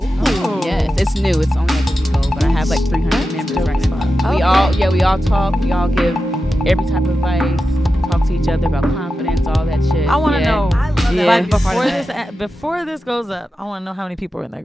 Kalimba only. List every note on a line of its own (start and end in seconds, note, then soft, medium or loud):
0.00 0.25 C4 medium
0.26 0.43 F3 medium
0.44 0.60 F3 medium
0.62 1.32 F3 medium
1.34 1.68 F3 medium
1.69 2.03 C4 medium
2.05 2.22 F3 medium
2.23 2.39 F3 medium
2.41 3.10 F3 medium
3.12 3.46 F3 medium
3.48 3.82 C4 medium
3.84 4.00 F3 medium
4.01 4.17 F3 medium
4.19 4.89 F3 medium
4.91 5.25 F3 medium
5.26 5.60 F3 medium
5.62 5.96 C4 medium
5.98 6.15 F3 medium
6.16 6.32 F3 medium
6.34 6.51 D#3 medium
7.05 7.39 F3 medium
7.41 7.75 C4 medium
7.76 7.93 F3 medium
7.94 8.10 F3 medium
8.12 8.29 D#3 medium
8.84 9.18 F3 medium
9.19 9.53 C4 medium
9.55 9.72 F3 medium
9.73 9.89 F3 medium
9.91 10.08 D#3 medium
10.62 10.96 F3 medium
10.98 11.08 F3 medium
11.52 11.68 F3 loud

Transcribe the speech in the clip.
Ooh. Yes, it's new. It's only like a week old, but I have like 300 members right now. fuck. We all yeah, we all talk. We all give every type of advice. Talk to each other about confidence, all that shit. I want to Yeah. know. I love Yeah. that. Like Be a part before this, that. uh, before this goes up, I want to know how many people are in that